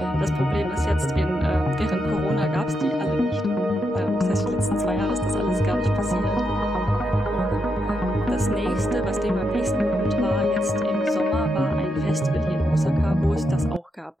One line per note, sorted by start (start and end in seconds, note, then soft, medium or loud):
0.00 3.17 D#2 medium
0.00 0.05 F#3 medium
0.00 13.76 D#4 medium
0.00 12.71 A#4 medium
0.00 4.33 D#5 medium
0.00 11.34 D#5 medium
0.00 4.44 F#5 medium
0.14 0.21 D#2 medium
0.27 0.33 D#2 loud
0.39 0.49 C#3 medium
0.52 0.59 D#2 medium
0.65 0.69 F#3 medium
0.77 0.84 D#2 medium
0.90 0.97 D#2 medium
1.03 1.13 C#3 medium
1.16 1.22 D#2 medium
1.28 1.32 F#3 medium
1.41 1.48 D#2 medium
1.54 1.60 D#2 loud
1.66 1.76 C#3 medium
1.79 1.86 D#2 medium
1.92 1.96 F#3 medium
2.05 2.11 D#2 medium
2.17 2.24 D#2 loud
2.30 2.40 C#3 medium
2.43 2.53 D#3 medium
2.55 2.59 D#3 loud
2.68 2.75 D#3 medium
2.81 2.88 C#3 medium
2.93 3.00 D#3 medium
3.06 3.16 D#2 loud
3.19 11.30 G#1 medium
3.19 11.33 G#3 medium
3.19 3.23 B3 medium
3.32 3.38 G#2 medium
3.44 3.51 G#3 medium
3.57 3.67 F#3 medium
3.70 3.76 G#2 medium
3.82 3.87 B3 medium
3.95 4.02 G#2 medium
4.08 4.15 G#3 medium
4.21 4.31 F#3 medium
4.33 4.40 G#2 medium
4.46 4.50 B3 medium
4.59 4.65 G#2 medium
4.71 4.78 G#3 medium
4.84 4.94 F#3 medium
4.97 5.04 G#2 medium
5.10 5.14 B3 medium
5.22 5.29 G#2 medium
5.27 8.32 B4 medium
5.35 5.42 G#3 medium
5.48 5.58 F#3 medium
5.60 5.67 G#2 medium
5.73 5.77 B3 medium
5.86 5.93 G#2 medium
5.99 6.05 G#3 medium
6.11 6.21 F#3 medium
6.24 6.31 G#2 medium
6.37 6.41 B3 medium
6.49 6.56 G#2 medium
6.62 6.69 G#3 medium
6.75 6.85 F#3 medium
6.88 6.94 G#2 medium
7.00 7.04 B3 medium
7.13 7.20 G#2 medium
7.26 7.32 G#3 medium
7.39 7.49 F#3 medium
7.51 7.58 G#2 medium
7.64 7.68 B3 medium
7.77 7.83 G#2 medium
7.89 7.96 G#3 medium
8.02 8.12 F#3 medium
8.15 8.21 G#2 medium
8.15 13.15 C#5 medium
8.28 8.32 B3 medium
8.40 8.47 G#2 medium
8.53 8.60 G#3 medium
8.66 8.76 F#3 medium
8.78 8.85 G#2 medium
8.91 8.95 B3 medium
9.04 9.10 G#2 medium
9.17 9.23 G#3 medium
9.29 9.39 F#3 medium
9.42 9.49 G#2 medium
9.55 9.59 B3 medium
9.67 9.74 G#2 medium
9.80 9.87 G#3 medium
9.93 10.03 F#3 medium
10.05 10.12 G#2 medium
10.18 10.22 B3 medium
10.31 10.37 G#2 medium
10.44 10.50 G#3 medium
10.56 10.63 G#3 loud
10.69 10.76 G#2 medium
10.82 10.88 G#3 medium
10.94 10.98 G#3 medium
11.07 11.17 D#4 loud
11.20 11.24 D#4 medium
11.33 13.76 D#2 medium
11.33 11.39 D#2 medium
11.33 13.76 D#3 medium
11.33 13.76 G#5 medium
11.45 11.52 D#3 medium
11.58 11.68 C#3 medium
11.71 11.77 D#2 medium
11.78 13.76 A#3 medium
11.83 11.87 F#3 medium
11.96 12.03 D#2 medium
12.09 12.16 D#3 medium
12.22 12.32 C#3 medium
12.34 12.41 D#2 medium
12.47 12.51 F#3 medium
12.60 12.66 D#2 medium
12.73 12.79 D#3 medium
12.85 12.95 C#3 medium
12.98 13.05 D#2 medium
13.11 13.15 F#3 medium
13.23 13.30 D#2 medium
13.36 13.43 D#3 medium
13.43 13.76 F#4 medium
13.49 13.59 C#3 medium
13.62 13.68 D#2 medium